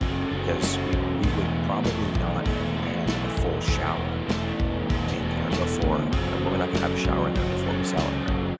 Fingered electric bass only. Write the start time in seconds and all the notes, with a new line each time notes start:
0.01 F#1
0.31 F#1
0.62 F#1
0.93 E1
1.24 E1
1.84 E1
2.15 B1
2.46 E1
3.06 B1
3.37 E1
3.68 E1
3.97 E1
4.28 E1
4.60 E1
4.90 E1
5.20 E1
5.51 E1
5.82 D2
6.13 F#1
6.73 F#1
7.05 C#2
7.36 F#1
7.97 C#2
8.28 F#1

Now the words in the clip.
because we we would probably not have ran a full shower in there before. We're not going to have a shower in there before we sell it, right?